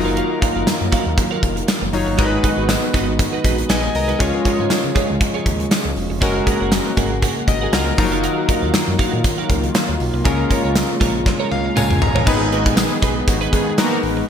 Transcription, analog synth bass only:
Already playing: F#1
0.56 F#1
0.67 F#2
0.81 F#2
1.06 D#2
1.43 F1
1.82 F#1
1.93 F#1
2.07 G1
2.19 G#1
2.58 G#1
2.94 G#1
3.44 A#1
3.70 A#1
3.95 C2
4.20 C#2
4.59 G#2
4.70 C#3
4.84 C#3
5.10 C#2
5.46 D#2
5.85 C#2
5.97 E1
6.10 F1
6.22 F#1
6.61 F#1
6.97 G#1
7.48 G#1
7.73 C#2
7.98 F#1
8.63 D#2
8.74 F#2
8.88 F#2
9.13 A#2
9.50 C#2
9.89 D#2
10.00 B1
10.14 C2
10.25 C#2
10.64 C#2
11.01 A#1
11.51 C#2
11.77 C#2
12.02 G1
12.27 G#1
12.66 A#1
13.03 B1
13.28 G#1
14.03 A1

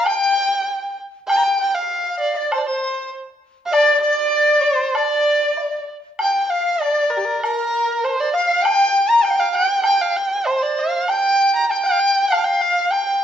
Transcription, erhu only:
0.06 G5
1.28 G5
1.61 G5
1.74 F5
2.20 D5
2.37 D5
2.51 C5
2.58 D5
2.66 C5
3.66 F5
3.73 D5
4.01 D5
4.62 C5
4.95 D5
6.21 G5
6.35 G5
6.50 F5
6.80 D5
7.10 A#4
7.17 G4
7.25 A#4
7.42 A#4
8.05 C5
8.20 D5
8.34 F5
8.64 G5
9.10 A#5
9.23 G5
9.40 F5
9.55 G5
9.85 G5
10.01 F5
10.16 G5
10.46 C5
10.62 D5
10.79 F5
11.09 G5
11.56 A#5
11.64 A#5
11.71 G5
11.86 F5
12.00 G5
12.28 F5
12.44 G5
12.61 F5
12.91 G5

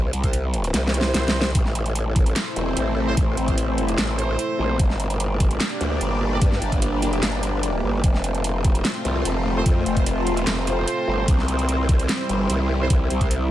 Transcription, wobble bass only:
Already playing: C2
0.13 C2
0.74 C2
1.15 C2
1.55 A1
2.56 E1
2.77 A1
3.17 A1
3.37 A1
3.98 A1
4.59 A#1
4.79 G1
5.81 D2
6.01 G1
6.42 G2
6.62 G1
7.04 F#1
7.23 G1
7.83 G1
8.04 F1
9.05 C2
9.25 F1
9.66 F2
9.86 F1
10.28 E1
10.47 F1
11.08 G1
11.28 C2
12.29 G1
12.50 C2
12.90 C2
13.10 C2

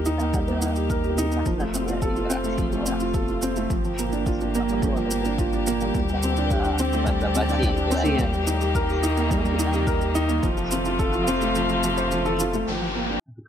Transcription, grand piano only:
Already playing: A#3 D#4 G4 A#4
0.06 D#4
0.20 A#3
0.34 G3
0.48 A#3
0.62 D#4
0.76 G4
0.90 A#4
1.04 G4
1.18 D#4
1.32 A#3
1.46 F3
1.60 A3
1.74 C4
1.88 F4
2.02 A4
2.16 F4
2.30 C4
2.44 A3
2.58 F3
2.72 A3
2.86 C4
3.01 F4
3.14 A4
3.29 F4
3.43 C4
3.57 A3
3.71 F3
3.85 F3
3.99 A#3
4.13 D4
4.27 F4
4.41 D4
4.55 A#3
4.69 G3
4.83 F3
4.97 F3
5.11 A#3
5.25 D4
5.39 F4
5.53 D4
5.67 A#3
5.81 G3
5.96 G3
6.10 G3
6.24 C4
6.38 D4
6.52 G4
6.66 D4
6.79 C4
6.94 A3
7.07 G3
7.21 G3
7.35 C4
7.49 D4
7.63 G4
7.77 D4
7.91 C4
8.05 A3
8.19 G3
8.33 G3
8.47 D#4
8.61 G4
8.75 A#4
8.89 G4
9.03 D#4
9.17 A#3
9.31 G3
9.45 G3
9.59 D#4
9.73 G4
9.87 A#4
10.01 G4
10.15 D#4
10.29 A#3
10.43 F3
10.57 F3
10.72 C4
10.86 F4
10.99 A4
11.13 F4
11.28 C4
11.42 A3
11.55 F3
11.70 F3
11.84 F3
11.98 C5
12.12 F3
12.25 A4
12.40 F4
12.54 A3
12.68 F3
12.82 F3
12.95 A#3
13.10 D4

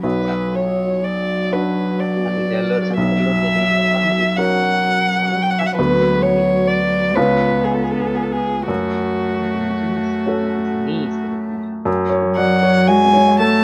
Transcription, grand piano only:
0.03 B1
1.52 D4 F#4 B4
2.97 B1
4.38 C#4 F#4 A#4
5.79 D2 B3 F#4 B4
7.17 C#2 C#4 F4 B4
8.68 F#2
10.26 C#4 F#4 A4
11.85 F#2
12.10 C#5
12.37 D5
12.63 C#5
12.88 F#4
13.13 C#5
13.40 A4

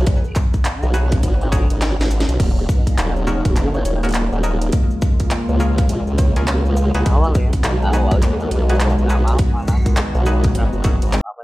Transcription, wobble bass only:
0.83 B1
1.23 G#1
1.70 G#1
1.99 G#1
2.28 B1
2.40 D#1
2.98 D#1
3.45 D#1
3.56 F#1
3.85 D#1
4.32 D#1
5.49 C#2
5.89 A#1
6.07 C#2
6.94 C#2
7.06 B1
7.64 B1
8.12 B1
8.22 D#2
8.51 B1
8.98 B1
10.15 B1
10.55 G#1
10.73 F#1
11.02 G#1

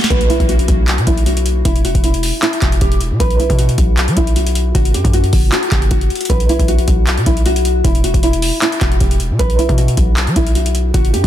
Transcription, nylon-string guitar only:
0.10 B4
0.30 E4
0.49 F#4
1.07 E4
1.26 F#4
1.65 E4
1.85 F#4
2.04 E4
2.43 E4
2.62 F#4
2.81 G4
3.20 B4
3.39 E4
3.59 F#4
4.17 E4
4.36 F#4
4.75 F#4
4.94 G4
5.14 F#4
5.52 F#4
5.72 G4
5.91 F#4
6.30 B4
6.49 E4
6.68 F#4
7.26 E4
7.46 F#4
7.84 E4
8.04 F#4
8.23 E4
8.62 E4
8.81 F#4
9.01 G4
9.39 B4
9.59 E4
9.78 F#4
10.36 E4
10.55 F#4
10.94 F#4
11.13 G4

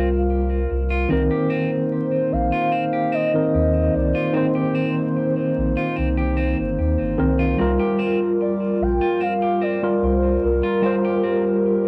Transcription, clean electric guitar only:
0.90 F4
1.10 C4
1.31 G4
1.50 C4
2.52 F4
2.72 C4
2.93 G4
3.12 C4
4.15 F4
4.34 C4
4.55 G4
4.75 C4
5.77 F4
5.96 C4
6.17 G4
6.37 C4
7.39 F4
7.58 C4
7.79 G4
7.99 C4
9.01 F4
9.20 C4
9.42 G4
9.61 C4
10.63 F4
10.83 C4
11.05 G4
11.23 C4

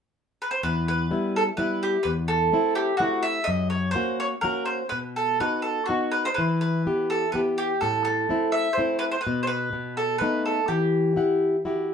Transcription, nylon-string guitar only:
0.63 E2
1.11 G3 B3 E4
1.58 G3 B3 E4
2.05 E2
2.52 A3 C4 E4
3.00 A3 C4 E4
3.48 F#2
3.95 A#3 C#4 F#4
4.43 A#3 C#4 F#4
4.92 B2
5.40 B3 D#4 F#4
5.89 B3 D#4 F#4
6.38 E3
6.86 B3 E4 G4
7.34 B3 E4 G4
7.82 A2
8.29 A3 C4 E4
8.78 A3 C4 E4
9.27 B2
9.73 B2
10.21 A3 B3 D#4
10.69 E3
11.16 E4 G4 F#5
11.65 E4 F#4 G4

